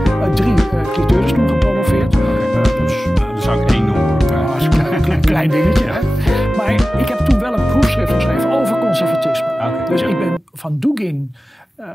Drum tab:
HH |x-oxx-ox--------|x-oxx-oxx-oxx-ox|x-oxx-oxx-oxx-ox|x-oxx-oxx-oxx-ox|
CP |----x-----------|----x-------x---|----x-------x---|----x-------x---|
SD |----o---oo------|----o-------o---|----o-------o---|----o-------o---|
T1 |-----------o----|----------------|----------------|----------------|
T2 |------------o---|----------------|----------------|----------------|
FT |--------------oo|----------------|----------------|----------------|
BD |o---o---o---o---|o---o---o---o---|o---o---o---o---|o---o---o---o---|

HH |----------------|
CP |----------------|
SD |----------------|
T1 |----------------|
T2 |----------------|
FT |----------------|
BD |----------------|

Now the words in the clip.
Eh, drie, uh, Cliteur is toen gepromoveerd. Oké. Eh, dat is dat zou ik één noemen hoor. Maar- ja, dat is een klein, klein, klein dingetje. Ja. Hè? Maar ik heb toen wel een proefschrift geschreven over conservatisme. Ah, dus ja. ik ben van Dugin,